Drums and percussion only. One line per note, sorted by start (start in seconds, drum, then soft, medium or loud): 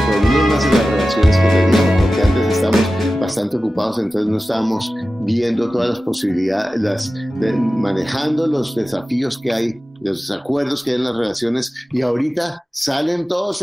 0.11 snare soft
0.23 kick medium
0.23 snare soft
0.49 snare soft
0.61 snare soft
0.73 snare loud
0.73 clap medium
0.73 tambourine loud
0.98 snare soft
1.23 kick loud
1.23 snare soft
1.48 snare soft
1.73 snare loud
1.73 clap medium
1.73 tambourine loud
1.98 kick medium
1.98 snare soft
2.11 snare soft
2.23 kick medium
2.23 snare soft
2.49 snare soft
2.74 snare loud
2.74 clap medium
2.74 tambourine medium
2.99 snare soft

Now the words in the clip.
problemas de las relaciones que teníamos, porque antes estábamos bastante ocupados, entonces no estábamos viendo todas las posibilidades, las, manejando los desafíos que hay, los desacuerdos que hay en las relaciones, y ahorita salen todos